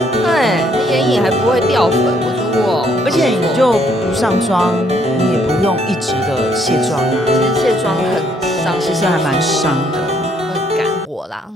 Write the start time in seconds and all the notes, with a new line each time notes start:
Already playing: G4
0.13 A2 F#4 F#5
0.28 E4
0.43 E3 D4
0.58 E4
0.73 D3 F#4
0.88 C3
1.03 B2
1.17 A2
1.31 G2 G4 E5
1.47 F#2
1.62 G2 A4
1.77 A2
1.92 B2 G4 D5
2.22 F#4
2.38 E4
2.53 A2 F#5
2.84 B2 E5
2.98 D5
3.13 C3 C5
3.27 D3
3.42 E3 B4
3.72 C#3 C#5
3.87 A2
4.02 G2
4.17 A2
4.30 A#2 D5
4.60 A2 E5
4.90 D3 D5
5.04 C3
5.19 B2 E5
5.35 A2
5.49 F#5
5.63 G5
5.78 A5
6.08 G2 G5
6.22 F#5
6.37 A2 E5
6.52 F#5
6.67 B2 G5
6.98 C3 F#5
7.12 D3
7.27 C3 A4 E5
7.42 G4
7.56 D3 F#4 B5
7.70 E4
7.85 E3
7.99 F#3
8.12 G3
8.42 F#3 D4 A5
8.58 E3
8.72 D3
8.86 E3
9.02 F#3 D#4 F#5
9.18 E4
9.33 E3 F#4 D#5
9.49 G4
9.64 E3 E4 E5
9.93 F#4
10.09 G4
10.24 E4
10.39 F#4
10.55 G4
10.70 A4
10.85 G4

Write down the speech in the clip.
哎，眼影还不会掉粉，我觉得哇！而且你就不上妆，你也不用一直的卸妆啊。其实卸妆很伤，其实还蛮伤的，会很干我啦。